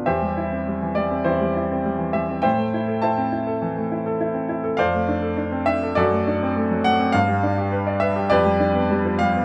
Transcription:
\new Staff \with { instrumentName = "Upright piano" } { \time 4/4 \key c \major \tempo 4 = 102 << { <g' c'' e''>4. d''8 <e' g' c''>4. e''8 | <c'' e'' g''>4 <c'' e'' a''>2~ <c'' e'' a''>8 r8 | <c'' d'' f''>4. e''8 <fis' a' d''>4. fis''8 | f''4. e''8 <g' b' d''>4. f''8 | } \\ { e,16 g16 e'16 c'16 g16 e16 g16 c'16 e,16 g16 e'16 c'16 g16 e16 g16 c'16 | a,16 a16 e'16 a'16 e'16 c'16 e'16 a'16 e16 a16 e'16 a'16 e'16 c'16 e'16 a'16 | f,16 a16 d'16 a'16 d'16 c'16 d'16 a'16 fis,16 a16 d'16 c'16 a16 fis16 a16 c'16 | g,16 g16 d'16 g'16 b'16 d''16 b'16 g'16 f,16 g16 d'16 b16 g16 f16 g16 b16 | } >> }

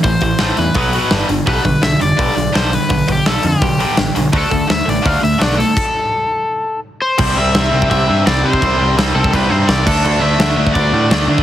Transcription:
<<
  \new Staff \with { instrumentName = "Overdriven electric guitar" } { \time 4/4 \key c \major \tempo 4 = 168 c''4. b'2 r8 | b'4 e''8 d''4. c''8 b'8~ | b'8 g'8 a'8 g'2 r8 | a'4 e''8 d''8 f''8 e''8 d''8 a'8~ |
a'2. r8 c''8~ | c''8 e''4. e''4 d''8 c''8~ | c''4 r8 a'8 b'8 c''8 d''8 a'8~ | a'8 e''4. d''2 | }
  \new Staff \with { instrumentName = "Distorted electric guitar" } { \clef bass \time 4/4 \key c \major <a, e>8 <a, e>8 <a, e a>8 <a, e>8 <b, fis b>8 <b, fis b>8 <g, d g>8 <g, d>8 | <g, d g>8 <g, d>8 <g, d>8 <g, d>8 <g, d g>8 <g, d>8 <g, d g>8 <g, d>8 | <g, d>8 <g, d>8 <g, d g>8 <g, d>8 <g, d>8 <g, d g>8 <g, d>8 <g, d>8 | <d a d'>8 <d a>8 <d a>8 <d a>8 <d a d'>8 <d a>8 <d a d'>8 <d a>8 |
r1 | <c g c'>8 <c g c'>8 <c g c'>8 <c g c'>8 <c g c'>8 <c g c'>8 <c g c'>8 <c g c'>8 | <c g c'>8 <c g c'>8 <c g c'>8 <c g c'>8 <c g c'>8 <c g c'>8 <c g c'>8 <d a d'>8 | <d a d'>8 <d a d'>8 <d a d'>8 <d a d'>8 <d a d'>8 <d a d'>8 <d a d'>8 <d a d'>8 | }
  \new Staff \with { instrumentName = "Picked electric bass" } { \clef bass \time 4/4 \key c \major a,,8 a,,8 a,,8 e,8 b,,4 g,,8 g,,8 | b,,8 b,,8 b,,8 f,,8 b,,8 b,,8 b,,4 | b,,8 b,,8 b,,8 f,8 b,,4 a,,8 b,,8 | d,8 d,8 d,8 a,,8 d,8 d,8 b,,4 |
r1 | c,8 c,8 c,8 c,8 c,8 g,8 c,8 c8 | c,8 c,8 c,8 c,8 c,8 g,8 c,8 d,8 | d,8 d,8 d,8 d,8 d,8 a,8 d,8 d8 | }
  \new DrumStaff \with { instrumentName = "Drums" } \drummode { \time 4/4 <hho bd>8 <hho bd>8 <hho sn>8 hho8 <hho bd>8 hho8 <hho sn>8 hho8 | <hho bd>8 <hho bd>8 <hho sn>8 hho8 <hho bd>8 hho8 <hho sn>8 hho8 | <hho bd>8 <hho bd>8 <hho sn>8 hho8 <hho bd>8 hho8 <hho sn>8 hho8 | <hho bd>8 <hho bd>8 <hho sn>8 hho8 <hho bd>8 hho8 <hho sn>8 hho8 |
<cymc bd>4 r4 r4 r4 | <cymc bd>4 <cymc sn>8. bd16 <cymc bd>4 <cymc sn>8. bd16 | <cymc bd>4 <cymc sn>8. bd16 <cymc bd>4 <cymc sn>8 <cymc bd>8 | cymc4 <cymc sn>8. bd16 <cymc bd>4 <cymc sn>8. bd16 | }
>>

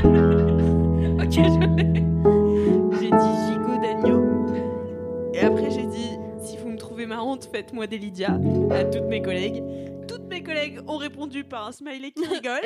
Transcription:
<<
  \new Staff \with { instrumentName = "Upright piano" } { \time 6/8 \key fis \minor \tempo 4. = 42 gis'4. <e e'>4 <gis gis'>8~ | <gis gis'>8 <a a'>4 <b b'>4. | a'2 r4 | r2. | }
  \new Staff \with { instrumentName = "Upright piano" } { \time 6/8 \key fis \minor <gis b e'>2. | <fis a fis'>4. <gis a fis'>8 r4 | <a fis' gis'>2. | <fis, cis a fis' gis' cis''>2. | }
  \new Staff \with { instrumentName = "Fretless electric bass" } { \clef bass \time 6/8 \key fis \minor e,2. | r2. | r2. | r2. | }
>>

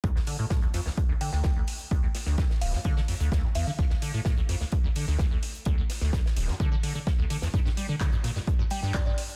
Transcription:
<<
  \new Staff \with { instrumentName = "Synth bell" } { \time 4/4 \key d \minor \tempo 4 = 128 r2 r8 g''16 g''16 r4 | r4. f''8. r4 r16 f''8~ | f''4 r2. | r1 |
r2 r8 g''16 g''16 d''16 d''16 r8 | }
  \new Staff \with { instrumentName = "Acid bass" } { \clef bass \time 4/4 \key d \minor d,16 d,16 d16 a,16 a,16 d,16 f,16 d,16 r16 d,16 d16 d,16 r16 d,16 r8 | d,16 d,16 r16 d,16 d,16 r16 d,,16 g,16 d16 d16 f,16 d,16 d,16 a,16 e,16 d16 | d,16 d,16 d16 a,16 a,16 d,16 f,16 d,16 r16 d,16 d16 d,16 d,16 d,16 r8 | d,16 d,16 r16 d,16 d,16 r16 d,,16 g,16 d16 d16 d16 d16 f16 d,16 d16 e,16 |
g,16 g,16 g16 d16 d16 g,16 bes,16 g,16 r16 g,16 g16 g,16 g,16 g,16 r8 | }
  \new DrumStaff \with { instrumentName = "Drums" } \drummode { \time 4/4 <hh bd>16 sn16 <hh hho>8 <hh bd sn>16 hh16 <hh hho sn>16 sn16 <hh bd>8 <hh hho>16 sn16 <hh bd sn>8 <hh hho>16 hh16 | <hh bd>8 <hh hho sn>16 sn16 <hh bd sn>16 sn16 <hh hho>16 sn16 <hh bd>16 sn16 hho16 hh16 <hh bd sn>8 <hh hho>8 | <hh bd>16 sn16 <hh hho>8 <hh bd sn>16 hh16 <hh hho sn>16 sn16 <hh bd>8 <hh hho>16 sn16 <hh bd sn>8 <hh hho>16 hh16 | <hh bd>8 <hh hho sn>16 sn16 <hh bd sn>16 sn16 <hh hho>16 sn16 <hh bd>8 hho16 hh16 <hh bd sn>8 <hh hho>16 <hh sn>16 |
<hh bd>16 sn16 <hh hho>8 <hc hh bd sn>16 hh16 <hh hho sn>16 sn16 <hh bd>8 <hh hho>16 sn16 <hc hh bd sn>8 <hh hho>16 hh16 | }
>>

